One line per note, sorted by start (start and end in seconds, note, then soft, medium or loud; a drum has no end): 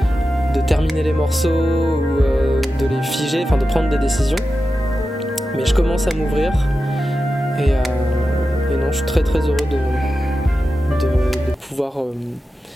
0.01 0.68 C2 loud
0.01 1.51 C3 medium
0.01 1.51 A#3 medium
0.01 11.54 C4 medium
0.01 1.51 D4 medium
0.01 1.52 D#4 medium
0.01 6.50 A#4 medium
0.01 3.46 C5 medium
0.01 1.52 C5 medium
0.01 0.71 F5 loud
0.01 kick loud
0.71 2.15 D#2 loud
0.71 0.80 D#5 medium
0.71 kick medium
0.90 1.61 C5 medium
0.90 finger snap medium
1.59 2.66 A#4 medium
2.18 2.90 C2 loud
2.18 2.94 C3 medium
2.18 2.95 A#3 medium
2.18 2.95 D#4 medium
2.18 2.95 D5 medium
2.18 2.96 D#5 medium
2.18 kick medium
2.63 3.52 G5 loud
2.63 finger snap loud
2.88 3.05 C3 medium
3.05 3.44 C3 medium
3.05 3.44 A#3 medium
3.05 3.44 D4 medium
3.05 3.45 D#4 medium
3.05 3.45 C5 medium
3.49 4.16 G#1 loud
3.49 4.99 G#2 medium
3.49 4.99 G#3 medium
3.49 4.99 A#3 medium
3.49 5.00 F#4 medium
3.49 3.58 B4 medium
3.49 6.51 D#5 medium
3.49 4.21 F5 loud
3.49 kick loud
3.59 5.03 C5 medium
4.18 5.02 G#1 loud
4.18 4.37 D#5 medium
4.18 kick medium
4.37 5.00 C5 medium
4.37 finger snap loud
4.98 5.08 A4 medium
5.07 6.13 A#4 medium
5.66 6.51 F#1 medium
5.66 6.42 G#2 medium
5.66 6.43 G#3 medium
5.66 6.43 A#3 medium
5.66 6.43 F#4 medium
5.66 6.44 G#4 medium
5.66 kick medium
6.11 7.00 G5 loud
6.11 finger snap loud
6.53 8.03 C#3 medium
6.53 7.62 C#3 loud
6.53 8.03 G#3 medium
6.53 8.04 D#4 medium
6.53 10.18 F4 medium
6.53 8.04 F4 medium
6.53 8.04 C5 medium
6.53 10.21 D#5 medium
6.53 kick loud
6.98 7.69 F5 loud
7.66 9.11 C#2 loud
7.66 7.88 D#5 medium
7.66 kick medium
7.85 8.56 C5 medium
7.85 finger snap medium
8.55 9.61 A#4 medium
9.14 10.41 C#2 loud
9.14 9.90 C#3 medium
9.14 9.90 G#3 medium
9.14 9.91 D#4 medium
9.14 9.91 F4 medium
9.14 9.24 B4 medium
9.14 kick medium
9.24 9.95 C5 medium
9.59 10.46 G5 loud
9.59 finger snap loud
10.01 10.39 C#3 medium
10.01 10.40 G#3 medium
10.01 10.40 D#4 medium
10.01 10.40 F4 medium
10.01 10.41 C5 medium
10.45 11.11 D2 loud
10.45 10.53 C3 medium
10.45 11.54 A#3 medium
10.45 11.54 F4 medium
10.45 11.54 G4 medium
10.45 11.54 C5 medium
10.45 11.54 D5 medium
10.45 10.61 F5 loud
10.45 kick loud
10.51 11.54 D3 medium
10.91 11.54 D5 loud
11.14 11.54 D2 loud
11.14 kick medium
11.33 finger snap loud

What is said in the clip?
de terminer les morceaux ou, euh, de les figer, enfin de prendre des décisions. Mais je commence à m'ouvrir et, euh, et, non, je suis très très heureux de, de, pouvoir